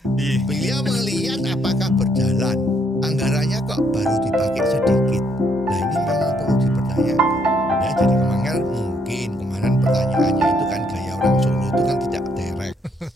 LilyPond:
<<
  \new Staff \with { instrumentName = "Grand piano" } { \time 3/4 \key c \mixolydian \tempo 4 = 113 << { r2. | r2. | r4. <e'' g''>8 <c'' e''>8 <bes' d''>8 | <g' c''>2 r4 |
r4. <a'' c'''>8 <e'' a''>8 <e'' g''>8 | <c'' f''>2 r4 | r8 <c'' e''>8 <e'' g''>8 <f'' a''>4. | <c'' g''>4 <c'' f''>4 r4 | } \\ { r2. | r2. | r2. | r4. a''16 g''16 f''16 d''16 e''8 |
r2. | r2. | r2. | r2. | } >> }
  \new Staff \with { instrumentName = "Grand piano" } { \clef bass \time 3/4 \key c \mixolydian c,8 g,8 c8 g8 e8 c8 | c,8 g,8 c8 c'8 g8 c8 | c,4 <c' d' e'>4 r4 | c,4 <g c' f'>4 r4 |
c,4 <e c' d'>4 r4 | c,4 <g c' f'>4 r4 | c,4 <e c' d'>4 r4 | c,4 <g c' f'>4 r4 | }
>>